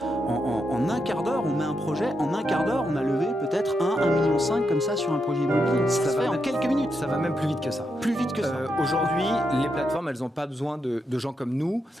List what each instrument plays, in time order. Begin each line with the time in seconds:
Already playing: tuba C2, euphonium C#4, french horn D#4, cornet A#4, trumpet G#5
0.12 cornet G#4
0.38 euphonium C4, french horn G#4, cornet C5
0.90 tuba G#1, french horn F4, cornet C5
1.16 cornet A#4
1.41 cornet G#4
1.93 french horn D#4, cornet C5
2.18 cornet A#4
2.43 tuba C2, euphonium C4, french horn D#4, cornet C5, trumpet G5
2.70 cornet D5
2.95 french horn G4, cornet D#5
3.19 cornet F5
3.45 french horn G4, cornet D#5
3.71 cornet D5
3.96 tuba C2, euphonium D4, french horn G#4, cornet C5, trumpet F5
4.23 cornet A#4
4.47 french horn G#4, cornet G#4
4.73 cornet C5
4.98 french horn F4, cornet D5
5.49 tuba B1, euphonium D4, french horn G4, cornet B4, trumpet F5
5.75 cornet D5
6.01 cornet D#5
6.27 french horn D4, cornet D5
6.53 tuba C2, euphonium C4, french horn D#4, cornet C5, trumpet D#5
6.81 cornet G#4
7.06 tuba G1, euphonium C4, french horn D#4, cornet G4, trumpet D#5
7.61 euphonium C4
7.89 euphonium A#3
8.15 tuba G1, euphonium B3, trumpet D5
8.42 euphonium C4
8.68 tuba C2, euphonium D#4, trumpet G4, cornet G5
9.21 trumpet F4, french horn F4, cornet F5
9.74 trumpet D#4, euphonium D#4, french horn G4, cornet D#5